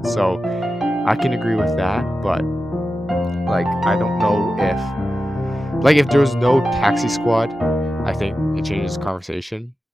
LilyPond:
<<
  \new Staff \with { instrumentName = "Grand piano" } { \time 4/4 \key bes \lydian \tempo 4 = 80 << { d''8 e''16 f''16 g''8 f''8 ees''4. r8 | f''8 g''16 a''16 bes''8 a''8 g''4. r8 | f''8 a''16 g''16 f''4 ees''4. r8 | } \\ { f'2 bes'2 | c''2 e''2 | d''2 bes'2 | } >> }
  \new Staff \with { instrumentName = "Grand piano" } { \clef bass \time 4/4 \key bes \lydian bes,8 f8 d'8 f8 ees,8 bes,8 ees8 f8 | f,8 c8 f8 a8 c,8 g,8 c8 e8 | bes,8 f8 d'8 f'8 ees,8 bes,8 ees8 f8 | }
>>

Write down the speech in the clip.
So I can agree with that, but like I don't know if like if there's no taxi squad, I think it changes the conversation.